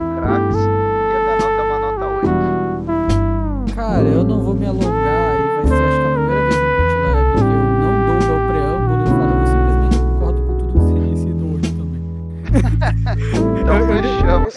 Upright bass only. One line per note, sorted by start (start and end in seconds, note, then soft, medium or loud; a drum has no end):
0.00 0.22 E2 soft
0.24 0.50 G2 medium
0.51 2.18 G1 medium
2.23 3.04 E1 medium
3.08 3.89 G1 medium
3.94 5.34 A1 medium
5.38 muted upright bass stroke soft
5.64 6.74 D2 medium
6.78 7.05 E2 medium
7.07 7.33 C2 medium
7.35 8.75 A1 medium
8.77 9.03 A#1 medium
9.06 10.73 B1 medium
10.76 12.44 E2 medium
12.48 13.59 A1 medium
13.62 13.89 C2 soft
13.92 14.18 G1 medium
14.19 14.45 E1 medium